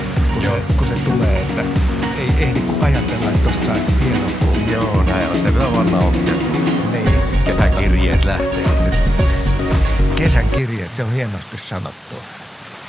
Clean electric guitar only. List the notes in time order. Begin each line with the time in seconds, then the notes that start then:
Already playing: C#4
0.03 muted clean electric guitar stroke
0.16 muted clean electric guitar stroke
0.29 C#4 F#4 A#4
0.43 C#4 F#4 A#4
0.56 muted clean electric guitar stroke
0.69 muted clean electric guitar stroke
0.82 C#4 F#4 A#4
0.96 C#4 F#4 A#4
1.09 muted clean electric guitar stroke
1.22 muted clean electric guitar stroke
1.35 C#4 F#4 A#4
1.49 muted clean electric guitar stroke
1.62 muted clean electric guitar stroke
1.89 muted clean electric guitar stroke
2.02 C#4 F#4 A#4
2.15 muted clean electric guitar stroke
2.28 muted clean electric guitar stroke
2.41 C#4 F#4 A#4
2.55 muted clean electric guitar stroke
2.68 muted clean electric guitar stroke
2.81 muted clean electric guitar stroke
2.94 B3 F#4 G#4
3.08 B3 F#4 G#4
3.21 muted clean electric guitar stroke
3.34 muted clean electric guitar stroke
3.47 B3 F#4 G#4
3.61 muted clean electric guitar stroke
3.74 muted clean electric guitar stroke
4.01 muted clean electric guitar stroke
4.14 B3 F#4 G#4
4.27 muted clean electric guitar stroke
4.41 muted clean electric guitar stroke
4.53 B3 F#4 G#4
4.67 B3 F#4 G#4
4.80 muted clean electric guitar stroke
4.94 muted clean electric guitar stroke
5.07 D#4 F4 C#5
5.20 D#4 F4 C#5
5.34 muted clean electric guitar stroke
5.47 muted clean electric guitar stroke
5.60 D#4 F4 C#5
5.73 muted clean electric guitar stroke
5.87 muted clean electric guitar stroke
6.13 muted clean electric guitar stroke
6.26 D#4 F4 C#5
6.40 muted clean electric guitar stroke
6.53 muted clean electric guitar stroke
6.66 D#4 F4 C#5
6.80 muted clean electric guitar stroke
6.93 muted clean electric guitar stroke
7.06 F#4 A#4 C#5
7.20 muted clean electric guitar stroke
7.33 F#4 A#4 C#5
7.46 F#4 A#4 C#5
7.59 muted clean electric guitar stroke
7.72 F#4 A#4 C#5
7.86 muted clean electric guitar stroke
7.99 muted clean electric guitar stroke
8.12 F#4 A#4 C#5
8.26 muted clean electric guitar stroke
8.39 muted clean electric guitar stroke
8.52 F#4 A#4 C#5
8.66 muted clean electric guitar stroke
8.79 muted clean electric guitar stroke
8.92 F#4 A#4 C#5
9.05 F#4 A#4 C#5
9.19 F#4 A#4 C#5
9.32 muted clean electric guitar stroke
9.45 F#4 A#4 C#5
9.59 F#4 A#4 C#5
9.72 muted clean electric guitar stroke
9.85 F#4 A#4 C#5
9.98 muted clean electric guitar stroke
10.12 muted clean electric guitar stroke
10.25 F#4 A#4 C#5
10.38 muted clean electric guitar stroke
10.52 muted clean electric guitar stroke